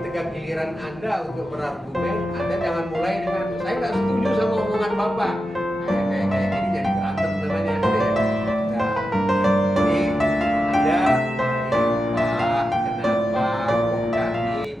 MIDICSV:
0, 0, Header, 1, 2, 480
1, 0, Start_track
1, 0, Tempo, 677201
1, 1386, Time_signature, 3, 2, 24, 8
1, 1386, Tempo, 659341
1, 2826, Tempo, 651466
1, 10718, End_track
2, 0, Start_track
2, 0, Title_t, "Grand piano"
2, 0, Program_c, 0, 0
2, 0, Note_on_c, 0, 48, 51
2, 0, Note_on_c, 0, 65, 36
2, 0, Note_on_c, 0, 72, 71
2, 113, Control_c, 0, 64, 127
2, 334, Note_off_c, 0, 48, 0
2, 433, Note_on_c, 0, 53, 44
2, 814, Note_off_c, 0, 53, 0
2, 879, Note_off_c, 0, 65, 0
2, 909, Note_on_c, 0, 48, 43
2, 911, Note_on_c, 0, 64, 30
2, 914, Control_c, 0, 64, 0
2, 1045, Control_c, 0, 64, 127
2, 1145, Note_off_c, 0, 72, 0
2, 1291, Note_off_c, 0, 48, 0
2, 1359, Note_off_c, 0, 64, 0
2, 1381, Note_on_c, 0, 72, 89
2, 1385, Note_on_c, 0, 65, 47
2, 1387, Note_on_c, 0, 53, 61
2, 1389, Note_on_c, 0, 41, 56
2, 1390, Control_c, 0, 64, 0
2, 1519, Control_c, 0, 64, 127
2, 1619, Note_off_c, 0, 53, 0
2, 1623, Note_off_c, 0, 41, 0
2, 1630, Note_on_c, 0, 53, 55
2, 1707, Note_off_c, 0, 72, 0
2, 1707, Note_on_c, 0, 74, 88
2, 1858, Note_off_c, 0, 53, 0
2, 1862, Note_on_c, 0, 76, 79
2, 1869, Note_off_c, 0, 74, 0
2, 1869, Note_on_c, 0, 53, 53
2, 1880, Control_c, 0, 64, 0
2, 2102, Note_off_c, 0, 53, 0
2, 2106, Note_off_c, 0, 76, 0
2, 2108, Note_on_c, 0, 77, 90
2, 2114, Note_on_c, 0, 53, 56
2, 2339, Note_off_c, 0, 53, 0
2, 2342, Note_on_c, 0, 74, 87
2, 2347, Note_off_c, 0, 77, 0
2, 2349, Note_on_c, 0, 53, 49
2, 2580, Note_off_c, 0, 53, 0
2, 2584, Note_off_c, 0, 74, 0
2, 2585, Note_on_c, 0, 72, 71
2, 2592, Note_on_c, 0, 53, 55
2, 2703, Note_on_c, 0, 69, 66
2, 2706, Note_off_c, 0, 72, 0
2, 2799, Note_off_c, 0, 65, 0
2, 2818, Note_on_c, 0, 70, 82
2, 2822, Note_off_c, 0, 53, 0
2, 2825, Note_off_c, 0, 69, 0
2, 2827, Note_on_c, 0, 43, 59
2, 2829, Note_on_c, 0, 58, 42
2, 2830, Note_on_c, 0, 55, 63
2, 2830, Note_on_c, 0, 64, 45
2, 2992, Control_c, 0, 64, 127
2, 3059, Note_off_c, 0, 55, 0
2, 3061, Note_on_c, 0, 74, 94
2, 3062, Note_off_c, 0, 43, 0
2, 3064, Note_off_c, 0, 70, 0
2, 3070, Note_on_c, 0, 55, 54
2, 3298, Note_off_c, 0, 55, 0
2, 3299, Note_on_c, 0, 72, 75
2, 3306, Note_off_c, 0, 74, 0
2, 3309, Note_on_c, 0, 55, 51
2, 3318, Control_c, 0, 64, 0
2, 3421, Note_on_c, 0, 69, 81
2, 3424, Note_off_c, 0, 72, 0
2, 3536, Note_off_c, 0, 55, 0
2, 3539, Note_on_c, 0, 70, 84
2, 3544, Note_off_c, 0, 69, 0
2, 3547, Note_on_c, 0, 55, 54
2, 3758, Note_off_c, 0, 58, 0
2, 3759, Note_off_c, 0, 64, 0
2, 3779, Note_off_c, 0, 55, 0
2, 3780, Note_on_c, 0, 69, 76
2, 3782, Note_off_c, 0, 70, 0
2, 3786, Note_on_c, 0, 53, 62
2, 3786, Note_on_c, 0, 65, 45
2, 3791, Note_on_c, 0, 60, 44
2, 3944, Control_c, 0, 64, 127
2, 4015, Note_off_c, 0, 53, 0
2, 4018, Note_on_c, 0, 72, 92
2, 4023, Note_off_c, 0, 69, 0
2, 4026, Note_on_c, 0, 53, 63
2, 4237, Note_off_c, 0, 65, 0
2, 4239, Note_off_c, 0, 60, 0
2, 4259, Note_off_c, 0, 53, 0
2, 4260, Note_on_c, 0, 74, 94
2, 4262, Note_off_c, 0, 72, 0
2, 4265, Note_on_c, 0, 58, 51
2, 4268, Note_on_c, 0, 31, 66
2, 4269, Note_on_c, 0, 43, 68
2, 4270, Note_on_c, 0, 62, 52
2, 4276, Control_c, 0, 64, 0
2, 4426, Control_c, 0, 64, 127
2, 4496, Note_off_c, 0, 43, 0
2, 4499, Note_off_c, 0, 31, 0
2, 4507, Note_on_c, 0, 43, 61
2, 4579, Note_on_c, 0, 76, 90
2, 4582, Note_off_c, 0, 74, 0
2, 4728, Note_off_c, 0, 43, 0
2, 4732, Note_on_c, 0, 77, 99
2, 4739, Note_on_c, 0, 43, 63
2, 4742, Note_off_c, 0, 76, 0
2, 4750, Control_c, 0, 64, 0
2, 4969, Note_off_c, 0, 43, 0
2, 4972, Note_on_c, 0, 79, 98
2, 4977, Note_off_c, 0, 77, 0
2, 4981, Note_on_c, 0, 43, 64
2, 5213, Note_off_c, 0, 43, 0
2, 5215, Note_on_c, 0, 76, 103
2, 5217, Note_off_c, 0, 79, 0
2, 5224, Note_on_c, 0, 43, 58
2, 5449, Note_off_c, 0, 43, 0
2, 5452, Note_on_c, 0, 74, 85
2, 5458, Note_off_c, 0, 76, 0
2, 5460, Note_on_c, 0, 43, 63
2, 5577, Note_off_c, 0, 74, 0
2, 5586, Note_on_c, 0, 70, 86
2, 5672, Note_off_c, 0, 58, 0
2, 5674, Note_off_c, 0, 62, 0
2, 5694, Note_off_c, 0, 43, 0
2, 5696, Note_on_c, 0, 72, 110
2, 5702, Note_on_c, 0, 57, 54
2, 5704, Note_off_c, 0, 70, 0
2, 5704, Note_on_c, 0, 33, 69
2, 5705, Note_on_c, 0, 45, 76
2, 5706, Note_on_c, 0, 66, 55
2, 5819, Note_off_c, 0, 72, 0
2, 5823, Note_on_c, 0, 74, 95
2, 5833, Control_c, 0, 64, 127
2, 5935, Note_off_c, 0, 33, 0
2, 5935, Note_off_c, 0, 45, 0
2, 5940, Note_on_c, 0, 76, 106
2, 5942, Note_off_c, 0, 74, 0
2, 5946, Note_on_c, 0, 45, 67
2, 6172, Note_on_c, 0, 74, 86
2, 6175, Note_off_c, 0, 45, 0
2, 6180, Note_off_c, 0, 76, 0
2, 6186, Note_on_c, 0, 45, 65
2, 6187, Control_c, 0, 64, 0
2, 6407, Note_off_c, 0, 45, 0
2, 6408, Note_on_c, 0, 72, 103
2, 6416, Note_off_c, 0, 74, 0
2, 6418, Note_on_c, 0, 45, 67
2, 6532, Note_on_c, 0, 71, 92
2, 6534, Note_off_c, 0, 72, 0
2, 6631, Note_off_c, 0, 57, 0
2, 6633, Note_off_c, 0, 66, 0
2, 6649, Note_on_c, 0, 70, 100
2, 6652, Note_off_c, 0, 45, 0
2, 6656, Note_off_c, 0, 71, 0
2, 6656, Note_on_c, 0, 58, 51
2, 6659, Note_on_c, 0, 43, 70
2, 6659, Note_on_c, 0, 62, 51
2, 6772, Note_on_c, 0, 72, 107
2, 6774, Note_off_c, 0, 70, 0
2, 6806, Control_c, 0, 64, 127
2, 6882, Note_off_c, 0, 43, 0
2, 6885, Note_on_c, 0, 74, 110
2, 6893, Note_on_c, 0, 43, 68
2, 6895, Note_off_c, 0, 72, 0
2, 7104, Note_off_c, 0, 58, 0
2, 7105, Note_off_c, 0, 62, 0
2, 7110, Note_off_c, 0, 74, 0
2, 7121, Note_on_c, 0, 74, 116
2, 7125, Note_off_c, 0, 43, 0
2, 7129, Note_on_c, 0, 38, 73
2, 7129, Note_on_c, 0, 50, 80
2, 7129, Note_on_c, 0, 58, 56
2, 7129, Note_on_c, 0, 65, 57
2, 7145, Control_c, 0, 64, 0
2, 7254, Control_c, 0, 64, 127
2, 7361, Note_off_c, 0, 38, 0
2, 7361, Note_off_c, 0, 50, 0
2, 7373, Note_on_c, 0, 50, 71
2, 7444, Note_off_c, 0, 74, 0
2, 7445, Note_on_c, 0, 76, 109
2, 7593, Note_off_c, 0, 50, 0
2, 7596, Note_on_c, 0, 77, 110
2, 7604, Note_on_c, 0, 50, 69
2, 7607, Note_off_c, 0, 76, 0
2, 7834, Note_off_c, 0, 50, 0
2, 7837, Note_on_c, 0, 79, 118
2, 7843, Note_off_c, 0, 77, 0
2, 7845, Note_on_c, 0, 50, 73
2, 8057, Note_off_c, 0, 58, 0
2, 8057, Note_off_c, 0, 65, 0
2, 8079, Note_on_c, 0, 76, 109
2, 8080, Note_off_c, 0, 50, 0
2, 8083, Note_off_c, 0, 79, 0
2, 8086, Note_on_c, 0, 60, 54
2, 8090, Note_on_c, 0, 48, 70
2, 8090, Note_on_c, 0, 57, 50
2, 8099, Control_c, 0, 64, 0
2, 8234, Control_c, 0, 64, 127
2, 8317, Note_off_c, 0, 48, 0
2, 8318, Note_on_c, 0, 72, 98
2, 8324, Note_off_c, 0, 76, 0
2, 8328, Note_on_c, 0, 48, 74
2, 8540, Note_off_c, 0, 60, 0
2, 8541, Note_off_c, 0, 57, 0
2, 8562, Note_off_c, 0, 48, 0
2, 8563, Note_on_c, 0, 74, 113
2, 8565, Note_off_c, 0, 72, 0
2, 8570, Note_on_c, 0, 58, 54
2, 8574, Note_on_c, 0, 34, 74
2, 8574, Note_on_c, 0, 46, 83
2, 8574, Note_on_c, 0, 62, 60
2, 8577, Control_c, 0, 64, 0
2, 8691, Control_c, 0, 64, 127
2, 8808, Note_off_c, 0, 34, 0
2, 8808, Note_off_c, 0, 46, 0
2, 8823, Note_on_c, 0, 46, 69
2, 8890, Note_off_c, 0, 74, 0
2, 8897, Note_on_c, 0, 76, 103
2, 9053, Note_off_c, 0, 46, 0
2, 9056, Note_off_c, 0, 76, 0
2, 9059, Note_on_c, 0, 77, 110
2, 9064, Control_c, 0, 64, 0
2, 9066, Note_on_c, 0, 46, 66
2, 9293, Note_off_c, 0, 46, 0
2, 9297, Note_off_c, 0, 77, 0
2, 9298, Note_on_c, 0, 79, 106
2, 9307, Note_on_c, 0, 46, 69
2, 9505, Note_off_c, 0, 58, 0
2, 9506, Note_off_c, 0, 62, 0
2, 9533, Note_off_c, 0, 46, 0
2, 9536, Note_off_c, 0, 79, 0
2, 9536, Note_on_c, 0, 74, 108
2, 9541, Note_on_c, 0, 60, 50
2, 9542, Note_on_c, 0, 45, 70
2, 9543, Note_on_c, 0, 65, 52
2, 9690, Control_c, 0, 64, 127
2, 9769, Note_off_c, 0, 45, 0
2, 9771, Note_on_c, 0, 72, 84
2, 9774, Note_off_c, 0, 74, 0
2, 9780, Note_on_c, 0, 45, 64
2, 9986, Note_off_c, 0, 60, 0
2, 9987, Note_off_c, 0, 65, 0
2, 10009, Note_off_c, 0, 45, 0
2, 10010, Note_on_c, 0, 74, 109
2, 10011, Note_off_c, 0, 72, 0
2, 10017, Note_on_c, 0, 46, 72
2, 10018, Note_on_c, 0, 58, 55
2, 10020, Note_on_c, 0, 65, 51
2, 10021, Control_c, 0, 64, 0
2, 10021, Note_on_c, 0, 34, 70
2, 10177, Control_c, 0, 64, 127
2, 10249, Note_off_c, 0, 46, 0
2, 10252, Note_off_c, 0, 34, 0
2, 10263, Note_on_c, 0, 46, 62
2, 10335, Note_off_c, 0, 74, 0
2, 10337, Note_on_c, 0, 76, 99
2, 10492, Note_off_c, 0, 46, 0
2, 10496, Note_on_c, 0, 77, 93
2, 10501, Note_off_c, 0, 76, 0
2, 10503, Note_on_c, 0, 46, 54
2, 10718, Note_off_c, 0, 46, 0
2, 10718, Note_off_c, 0, 58, 0
2, 10718, Note_off_c, 0, 65, 0
2, 10718, Note_off_c, 0, 77, 0
2, 10718, End_track
0, 0, End_of_file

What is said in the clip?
tegak giliran anda untuk berargumen, anda jangan mulai dengan saya nggak setuju sama omongan bapak. Nah yang kayak kayak gini jadi berantem namanya itu ya. Nah jadi anda mulai, Pak, kenapa kok kami